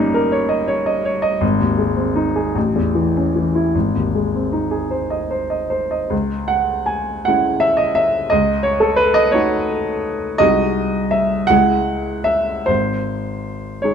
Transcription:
0.00 1.38 G2 medium
0.00 1.45 G3 medium
0.00 1.45 A#3 medium
0.00 1.45 C#4 medium
0.00 0.26 D#4 medium
0.14 0.43 A#4 medium
0.32 0.61 C#5 medium
0.49 0.78 D#5 medium
0.68 0.97 C#5 medium
0.86 1.16 D#5 medium
1.05 1.35 C#5 medium
1.22 1.41 D#5 medium
1.41 2.51 G#1 medium
1.60 1.91 D#2 medium
1.78 2.09 G#3 medium
1.96 2.27 C4 soft
2.15 2.47 D#4 medium
2.36 2.55 G#4 medium
2.55 3.70 A1 medium
2.75 3.06 E2 medium
2.95 3.26 E3 soft
3.17 3.47 C#4 soft
3.36 3.67 E3 medium
3.55 3.75 E4 medium
3.75 6.08 G#1 medium
3.95 4.26 D#2 soft
4.15 4.46 G#3 soft
4.35 4.65 C4 soft
4.53 4.84 D#4 soft
4.71 5.03 G#4 medium
4.91 5.23 C5 soft
5.10 5.43 D#5 medium
5.31 5.63 C5 medium
5.50 5.83 D#5 soft
5.70 6.03 C5 medium
5.91 6.11 D#5 soft
6.10 7.22 C#2 medium
6.48 6.87 F#5 medium
6.86 7.25 G#5 medium
7.25 8.27 G#3 soft
7.25 8.28 C#4 soft
7.25 8.28 E4 soft
7.25 7.62 F#5 medium
7.60 7.78 E5 medium
7.77 7.95 D#5 medium
7.95 8.30 E5 medium
8.30 9.32 C#2 medium
8.30 8.65 D#5 medium
8.63 8.81 C#5 medium
8.80 8.99 A4 medium
8.96 9.16 B4 medium
9.14 9.33 D#5 medium
9.31 10.35 A3 soft
9.31 10.35 D#4 soft
9.31 10.35 F#4 medium
9.31 10.38 C#5 medium
10.38 11.47 C2 medium
10.38 11.46 G#3 medium
10.38 11.46 D#4 soft
10.38 11.47 F#4 soft
10.38 11.12 D#5 loud
11.11 11.49 E5 medium
11.47 12.64 C#2 medium
11.47 12.64 G#3 soft
11.47 12.64 E4 soft
11.47 12.64 G#4 soft
11.47 12.26 F#5 loud
12.24 12.67 E5 medium
12.66 13.80 G#1 medium
12.66 13.83 C5 medium
13.82 13.95 G#3 soft
13.82 13.95 D#4 soft
13.82 13.95 G#4 soft
13.82 13.95 C#5 medium

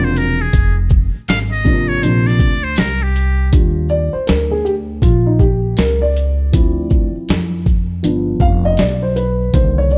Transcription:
0.00 0.50 E1 medium
0.00 0.35 C3 medium
0.00 0.35 F3 medium
0.00 0.35 A#3 medium
0.00 0.35 C4 medium
0.04 0.19 C5 medium
0.16 0.43 A#4 medium
0.16 closed hi-hat medium
0.16 shaker soft
0.42 0.78 G#4 medium
0.53 1.12 F1 loud
0.53 kick loud
0.53 closed hi-hat medium
0.89 kick loud
0.89 shaker medium
1.15 muted upright bass stroke medium
1.28 2.00 G#1 medium
1.28 1.40 F5 medium
1.28 snare loud
1.28 closed hi-hat medium
1.52 1.90 D#5 loud
1.64 1.95 C3 medium
1.64 1.95 F3 medium
1.64 1.95 A#3 medium
1.64 1.95 D4 medium
1.64 kick loud
1.64 shaker medium
1.88 2.05 C#5 medium
2.02 2.39 A#1 loud
2.02 2.50 C3 medium
2.02 2.50 F3 medium
2.02 2.50 A#3 medium
2.02 2.51 D4 medium
2.02 2.28 C5 medium
2.02 closed hi-hat medium
2.27 2.65 D5 loud
2.27 snare soft
2.39 2.76 D2 medium
2.39 kick medium
2.39 closed hi-hat medium
2.39 shaker medium
2.64 2.81 C5 loud
2.76 3.50 C2 medium
2.76 3.04 A#4 medium
2.76 snare loud
2.76 closed hi-hat medium
3.03 3.54 G4 medium
3.16 closed hi-hat medium
3.16 shaker soft
3.52 4.12 D#2 loud
3.52 4.06 G3 medium
3.52 4.07 D4 soft
3.52 4.07 F4 medium
3.52 kick loud
3.52 closed hi-hat medium
3.89 4.15 D5 loud
3.89 shaker medium
4.13 4.27 C5 medium
4.13 muted upright bass stroke soft
4.27 5.00 D2 medium
4.27 4.52 A#4 medium
4.27 snare loud
4.27 closed hi-hat medium
4.51 4.65 G#4 medium
4.65 4.73 G4 medium
4.65 shaker medium
5.02 5.74 A#1 medium
5.02 5.28 F4 medium
5.02 kick medium
5.02 closed hi-hat medium
5.27 5.41 D#4 medium
5.39 5.79 G4 medium
5.39 kick medium
5.39 shaker medium
5.77 6.50 C#2 medium
5.77 6.03 A#4 medium
5.77 snare loud
5.77 closed hi-hat medium
6.02 7.11 D5 medium
6.16 closed hi-hat medium
6.16 shaker soft
6.52 7.12 D2 loud
6.52 7.62 F3 medium
6.52 7.62 C4 medium
6.52 7.62 E4 medium
6.52 kick loud
6.52 closed hi-hat medium
6.90 kick medium
6.90 shaker medium
7.15 muted upright bass stroke soft
7.29 8.00 F2 medium
7.29 snare loud
7.29 closed hi-hat medium
7.66 kick medium
7.66 shaker medium
8.03 8.39 G1 medium
8.03 9.12 F3 medium
8.03 9.12 B3 medium
8.03 9.12 D4 medium
8.03 closed hi-hat medium
8.40 8.76 F1 loud
8.40 8.46 F5 loud
8.40 kick medium
8.40 shaker medium
8.65 8.79 D#5 loud
8.77 9.50 B1 loud
8.77 9.03 D5 loud
8.77 snare loud
8.77 closed hi-hat medium
9.02 9.15 C5 medium
9.16 9.55 B4 medium
9.16 closed hi-hat medium
9.16 shaker soft
9.53 9.97 C2 loud
9.53 9.97 D3 medium
9.53 9.97 D#3 medium
9.53 9.97 A#3 soft
9.53 9.78 C5 loud
9.53 kick loud
9.53 closed hi-hat medium
9.78 9.92 C#5 loud
9.90 9.97 D5 medium
9.90 shaker medium

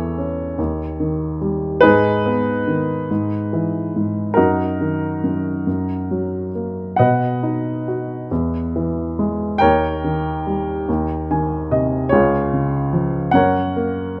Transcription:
0.00 0.55 E2 soft
0.00 0.56 E3 soft
0.00 1.37 A4 medium
0.00 1.36 C#5 medium
0.18 0.58 C#4 soft
0.58 1.79 D#2 soft
1.00 1.81 D#3 medium
1.41 1.82 G3 soft
1.81 3.07 G#2 medium
1.81 4.33 D#4 medium
1.81 4.33 G#4 medium
1.81 4.44 B4 loud
2.26 3.08 B3 soft
2.68 3.09 D#3 soft
3.11 3.94 G#2 medium
3.53 4.35 E3 soft
3.96 4.37 G#2 soft
4.34 6.50 D#4 medium
4.34 6.50 F#4 medium
4.34 6.49 A#4 medium
4.38 5.22 F#2 medium
4.81 5.65 D#3 soft
5.24 5.65 F#2 soft
5.67 6.94 F#2 soft
6.11 6.96 F#3 soft
6.55 6.98 A#3 soft
6.96 8.27 B2 medium
6.96 9.57 B4 medium
6.96 9.57 D#5 medium
6.96 9.68 F#5 medium
7.43 8.28 D#4 soft
7.88 8.30 F#4 soft
8.31 9.57 E2 medium
8.76 9.59 E3 soft
9.19 9.60 G#3 soft
9.58 10.86 D#2 medium
9.58 12.08 A#4 medium
9.58 12.08 C#5 medium
9.58 12.18 G5 medium
10.04 10.86 D#3 soft
10.47 10.87 G3 soft
10.89 12.08 D#2 medium
11.31 12.09 D#3 soft
11.31 11.69 G#5 medium
11.71 12.10 C3 soft
11.71 12.09 D#5 medium
12.09 13.31 C#2 medium
12.09 13.31 F4 medium
12.09 13.31 G#4 medium
12.09 13.33 C#5 medium
12.53 13.32 C#3 soft
12.93 13.33 F3 soft
13.31 14.20 F#2 medium
13.31 14.20 A#4 medium
13.31 14.20 C#5 medium
13.31 14.20 F#5 medium
13.76 14.20 A#3 medium

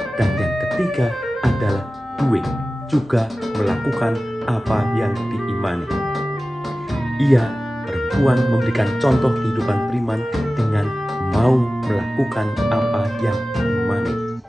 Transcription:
0.00 0.17 C3 loud
0.05 0.15 C5 medium
0.14 0.39 D5 loud
0.21 1.16 C3 medium
0.21 riq medium
0.21 frame drum medium
0.21 darbuka dum loud
0.38 0.74 D#5 loud
0.71 0.85 D#5 loud
0.71 riq medium
0.71 darbuka tek medium
0.71 frame drum medium
0.85 1.12 D5 loud
1.11 1.24 C5 loud
1.22 1.36 A#4 medium
1.35 1.70 C5 loud
1.45 1.69 C3 loud
1.45 riq medium
1.45 darbuka dum medium
1.45 frame drum medium
1.69 3.07 C4 medium
1.69 riq soft
1.69 darbuka tek medium
1.69 frame drum medium
1.94 riq soft
1.94 darbuka ka soft
2.18 riq soft
2.18 darbuka tek medium
2.18 frame drum medium
2.43 3.39 C3 loud
2.43 riq medium
2.43 frame drum medium
2.43 darbuka dum medium
2.93 riq soft
2.93 darbuka tek medium
2.93 frame drum medium
3.17 riq medium
3.17 darbuka tek medium
3.30 riq medium
3.30 darbuka ka medium
3.37 3.68 A4 medium
3.37 3.42 A#4 medium
3.41 3.66 A4 medium
3.41 riq medium
3.41 darbuka tek medium
3.55 riq medium
3.55 darbuka ka medium
3.66 4.62 A#2 medium
3.66 4.15 A#4 medium
3.66 4.14 A#4 medium
3.66 riq medium
3.66 frame drum medium
3.66 darbuka dum medium
3.92 riq soft
3.92 darbuka tek medium
3.92 frame drum medium
4.15 4.66 A4 medium
4.15 4.65 A4 medium
4.15 riq soft
4.41 darbuka tek medium
4.41 frame drum medium
4.64 5.61 A#2 medium
4.64 5.15 G4 medium
4.64 5.17 G4 medium
4.64 riq medium
4.64 darbuka dum medium
4.64 frame drum medium
5.13 5.40 F4 medium
5.13 5.66 F4 medium
5.13 riq medium
5.13 darbuka tek medium
5.13 frame drum medium
5.38 5.65 G4 medium
5.64 5.86 A4 medium
5.64 5.90 A4 medium
5.87 6.85 D3 medium
5.87 6.39 G4 medium
5.87 riq medium
5.87 darbuka dum medium
5.87 frame drum medium
5.91 6.41 G4 medium
6.15 riq medium
6.15 darbuka tek medium
6.15 frame drum medium
6.37 6.88 F4 medium
6.37 6.87 F4 medium
6.37 riq soft
6.37 darbuka ka soft
6.64 riq soft
6.64 darbuka tek medium
6.64 frame drum medium
6.87 7.84 A#2 medium
6.87 7.38 D#4 medium
6.87 7.30 D#4 medium
6.87 riq medium
6.87 darbuka dum medium
6.87 frame drum medium
7.31 7.38 D#4 medium
7.36 7.86 D4 medium
7.36 7.87 D4 medium
7.36 riq medium
7.36 darbuka tek medium
7.36 frame drum medium
7.85 8.11 A#4 medium
7.85 8.10 A#4 medium
8.10 9.07 A#2 medium
8.10 8.61 C5 loud
8.10 8.61 C5 medium
8.10 riq medium
8.10 darbuka dum medium
8.10 frame drum loud
8.37 riq medium
8.37 darbuka tek medium
8.37 frame drum medium
8.60 8.71 A#4 medium
8.60 8.73 A#4 medium
8.60 riq soft
8.70 8.78 C5 medium
8.75 9.11 A#4 medium
8.75 9.10 A#4 loud
8.86 riq soft
8.86 darbuka tek medium
8.86 frame drum medium
9.11 10.06 A#2 medium
9.11 9.62 A4 loud
9.11 9.34 A4 medium
9.11 riq medium
9.11 frame drum medium
9.11 darbuka dum medium
9.36 9.59 A4 medium
9.59 9.83 G4 medium
9.59 9.85 G4 medium
9.59 riq soft
9.59 darbuka tek medium
9.59 frame drum medium
10.09 10.32 A#4 medium
10.09 10.36 A#4 medium
10.32 11.29 D3 loud
10.32 10.82 A4 medium
10.32 10.48 A#4 medium
10.32 riq medium
10.32 frame drum loud
10.32 darbuka dum medium
10.48 10.85 A4 medium
10.59 riq soft
10.59 darbuka tek medium
10.59 frame drum medium
10.83 11.34 G4 medium
10.83 11.35 G4 medium
10.83 darbuka ka soft
11.08 riq soft
11.08 darbuka tek medium
11.08 frame drum medium
11.32 12.29 A#2 medium
11.32 11.45 F4 medium
11.32 11.43 F4 medium
11.32 riq medium
11.32 darbuka dum medium
11.32 frame drum medium
11.42 11.51 D#4 medium
11.46 11.82 F4 medium
11.46 11.87 F4 medium
11.83 12.34 D#4 medium
11.83 12.36 D#4 medium
11.83 riq soft
11.83 darbuka tek medium
11.83 frame drum medium
12.32 12.56 C5 medium
12.32 12.57 C5 medium
12.32 riq soft
12.32 darbuka ka soft
12.56 13.52 A#2 medium
12.56 13.05 D5 medium
12.56 13.10 D5 loud
12.56 riq medium
12.56 darbuka dum medium
12.56 frame drum medium
12.81 darbuka tek medium
12.81 frame drum medium
13.05 13.18 C5 medium
13.05 13.16 C5 medium
13.05 riq soft
13.15 13.23 D5 medium
13.19 13.54 C5 medium
13.19 13.61 C5 loud
13.31 riq soft
13.31 darbuka tek medium
13.31 frame drum medium
13.54 14.40 A#2 medium
13.54 14.06 A#4 medium
13.54 riq medium
13.54 darbuka dum medium
13.54 frame drum medium
13.60 14.10 A#4 medium
14.05 14.28 A4 medium
14.05 14.32 A4 medium
14.05 riq soft
14.05 darbuka tek medium
14.05 frame drum medium

